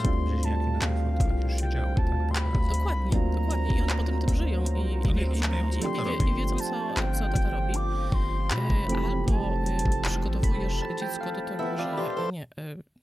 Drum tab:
HH |x-----x-----x-----x-----x-----------x-----x-----|x-----x-----x-----x-----x-----------x-----x-----|x-----x-----x-----x-----x-----------x-----x-----|x-----x-x-x-x-----x-----------------------------|
CP |------------x-----------------------x-----------|------------x-----------------------x-----------|------------x-----------------------x-----------|------------x-----------------------------------|
BD |o-----------------o-----------o--------o--------|o--------o--------o-----------o-----------------|o-----------------o-----------o--------o--------|o--------o--------o-----------------------------|